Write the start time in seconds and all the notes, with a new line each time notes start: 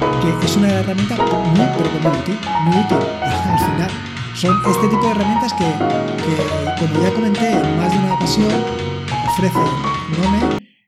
Already playing: C#2
0.01 A#2 D#4 G#4 B4, ride
0.12 B1, ride
0.41 F#1 F#3 B3 E4 G#4, hi-hat pedal, ride
0.58 ride
0.69 G#1, ride
0.87 muted upright bass stroke
0.98 A#1, hi-hat pedal, ride
1.16 F#3 B3 E4 G#4 A#4 A#5, ride
1.27 B1, ride
1.31 G#4 D#5 E5 G#5
1.45 ride
1.55 C#2 F#4 C#5 D#5 F#5, hi-hat pedal, ride
1.73 F#3 B3 E4 G#4, muted upright bass stroke, ride
1.84 D#2, ride
2.02 E4 B4 C#5 E5, ride
2.13 E2, hi-hat pedal, ride
2.31 muted upright bass stroke, ride
2.42 F#2, ride
2.46 G#5
2.55 A#5
2.66 G#5
2.71 G#2 F#5, hi-hat pedal, ride
2.90 G#3 C#4 F#4 A#4 E5, ride
3.00 E2, ride
3.06 D#5
3.22 F#5
3.29 F2, snare, hi-hat pedal
3.33 G#5
3.48 A5, floor tom
3.59 F#2 D#3 G#3 C#4 F#4 A#5, kick, crash
3.77 kick
3.88 F#1, hi-hat pedal, ride
4.06 ride
4.17 A#1, ride
4.45 B1 D#6, hi-hat pedal, ride
4.64 F#3 B3 F4 A#4 C6, ride
4.74 C#2 C#6, ride
4.93 B5
5.03 F#2 A#5, hi-hat pedal, ride
5.12 F2
5.21 C#2 G#5, ride
5.32 F2 A#5
5.51 G#5
5.60 G#2 F#5, hi-hat pedal, ride
5.80 D#3 G#3 C#4 F#4 F5
5.90 A#2 D#5, ride
6.08 F#4, ride
6.18 F#2 A#4, hi-hat pedal, ride
6.29 snare
6.36 C#5, snare, ride
6.48 F2 D#5, ride
6.67 F#5
6.76 G#2, hi-hat pedal, ride
6.94 F#3 B3 F4 A#4, ride
7.05 F#2, ride
7.34 D#2 F5, hi-hat pedal, ride
7.52 D#3 G#3 C#4 F#4 F#5, ride
7.63 F2, ride
7.83 G#5
7.92 C#2, hi-hat pedal, ride
8.10 A#5
8.21 B1 D#3 G#3 C#4 F#4, ride
8.39 snare
8.49 A#1 F#3 B3 F4 A#4 F#5, hi-hat pedal, ride
8.59 F#1
8.67 D#1, ride
8.79 F#1, ride
9.08 A#1 G#5, hi-hat pedal, ride
9.26 A#5, kick, ride
9.36 B1, ride
9.55 D#3 G#3 C#4 F#4 B5
9.66 C#2, hi-hat pedal, ride
9.75 snare
9.84 C#6, snare, ride
9.94 F2, ride
10.12 snare
10.23 D#2 A#5, hi-hat pedal, ride
10.40 D#3 G#3 C#4 F#4, ride
10.51 F#2, ride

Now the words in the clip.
que es una herramienta muy pero que muy útil, muy útil al final. Son este tipo de herramientas que que, como ya comenté en más de una ocasión, eh, ofrece Nome